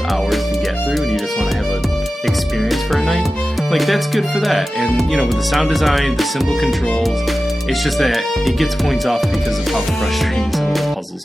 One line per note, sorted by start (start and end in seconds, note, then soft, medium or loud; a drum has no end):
0.10 1.15 A#1 loud
0.10 0.71 D5 medium
0.10 0.72 D6 medium
0.10 closed hi-hat medium
0.32 snare loud
0.32 clap medium
0.32 closed hi-hat medium
0.54 closed hi-hat medium
0.65 closed hi-hat medium
0.76 0.92 F5 medium
0.76 0.93 F6 medium
0.97 1.14 D5 medium
0.97 1.14 D6 medium
0.97 closed hi-hat medium
1.19 1.60 A#4 loud
1.19 1.60 A#5 medium
1.19 closed hi-hat medium
1.41 1.51 G1 loud
1.51 1.83 G1 loud
1.51 kick medium
1.51 closed hi-hat medium
1.62 1.79 D5 medium
1.62 1.80 D6 medium
1.84 2.05 G1 loud
1.84 2.67 D5 medium
1.84 2.68 D6 medium
1.84 kick medium
1.84 closed hi-hat medium
2.06 closed hi-hat medium
2.28 2.38 G2 loud
2.28 kick loud
2.28 closed hi-hat medium
2.38 2.62 G1 loud
2.38 kick loud
2.38 closed hi-hat medium
2.50 closed hi-hat medium
2.60 2.78 A1 loud
2.71 2.88 A#4 medium
2.71 2.88 A#5 medium
2.71 snare loud
2.71 clap loud
2.71 closed hi-hat medium
2.77 2.92 G1 loud
2.93 3.24 D2 loud
2.93 3.34 A4 loud
2.93 3.34 A5 medium
2.93 kick loud
2.93 closed hi-hat medium
3.25 3.57 D2 loud
3.25 kick medium
3.25 closed hi-hat medium
3.36 3.53 C5 medium
3.36 3.54 C6 medium
3.58 4.63 D3 loud
3.58 4.19 D5 medium
3.58 4.20 D6 medium
3.58 closed hi-hat medium
3.80 snare loud
3.80 clap medium
3.80 closed hi-hat medium
4.02 closed hi-hat medium
4.13 closed hi-hat medium
4.23 4.40 F5 medium
4.23 4.41 F6 medium
4.45 4.62 D5 medium
4.45 4.62 D6 medium
4.45 closed hi-hat medium
4.67 5.08 A4 loud
4.67 5.08 A5 medium
4.67 closed hi-hat medium
4.89 4.99 A1 loud
4.99 5.31 A1 loud
4.99 kick medium
4.99 closed hi-hat medium
5.10 5.27 C#5 medium
5.10 5.27 C#6 medium
5.32 5.74 A1 loud
5.32 6.15 C#5 medium
5.32 6.15 C#6 medium
5.32 closed hi-hat medium
5.54 closed hi-hat medium
5.75 5.86 C#2 loud
5.75 kick loud
5.75 closed hi-hat medium
5.86 6.18 A1 loud
5.86 kick medium
5.86 cross-stick medium
5.86 closed hi-hat medium
5.98 closed hi-hat medium
6.19 6.35 A4 medium
6.19 6.36 A5 medium
6.19 snare loud
6.19 clap medium
6.19 open hi-hat medium
6.41 6.72 A#1 loud
6.41 6.82 A#4 loud
6.41 6.82 A#5 medium
6.41 kick loud
6.41 closed hi-hat medium
6.73 6.96 A#1 loud
6.73 kick medium
6.73 closed hi-hat medium
6.84 7.01 C5 medium
6.84 7.01 C6 medium
6.95 7.05 F2 loud
7.05 8.11 A#1 loud
7.05 7.67 D5 medium
7.05 7.67 D6 medium
7.05 closed hi-hat medium
7.28 snare loud
7.28 clap medium
7.28 closed hi-hat medium
7.50 closed hi-hat medium
7.61 closed hi-hat medium
7.71 7.88 F5 medium
7.71 7.88 F6 medium
7.93 8.10 D5 medium
7.93 8.10 D6 medium
7.93 closed hi-hat medium
8.14 8.55 A#4 loud
8.14 8.56 A#5 medium
8.14 closed hi-hat medium
8.36 8.46 G1 loud
8.47 8.78 G1 loud
8.47 kick medium
8.47 closed hi-hat medium
8.58 8.75 D5 medium
8.58 8.75 D6 medium
8.79 9.01 G1 loud
8.79 9.63 D5 medium
8.79 9.63 D6 medium
8.79 kick medium
8.79 closed hi-hat medium
9.01 closed hi-hat medium
9.01 reverse cymbal medium
9.23 9.33 G2 loud
9.23 kick loud
9.23 closed hi-hat medium
9.34 9.57 G1 loud
9.34 kick medium
9.34 cross-stick medium
9.34 closed hi-hat medium
9.45 closed hi-hat medium
9.56 9.74 A1 loud
9.66 9.84 A#4 medium
9.66 9.84 A#5 medium
9.66 snare loud
9.66 clap medium
9.66 closed hi-hat medium
9.72 9.88 G1 medium
9.88 10.20 D2 loud
9.88 10.29 A3 loud
9.88 10.30 A4 medium
9.88 kick loud
9.88 closed hi-hat medium
9.88 crash loud
9.88 impact medium
10.21 10.52 D2 loud
10.21 kick medium
10.21 closed hi-hat medium
10.32 10.49 C4 medium
10.32 10.49 C5 medium
10.53 10.95 D3 loud
10.53 10.95 D4 medium
10.53 10.95 D5 medium
10.53 closed hi-hat medium
10.75 snare loud
10.75 clap medium
10.75 closed hi-hat medium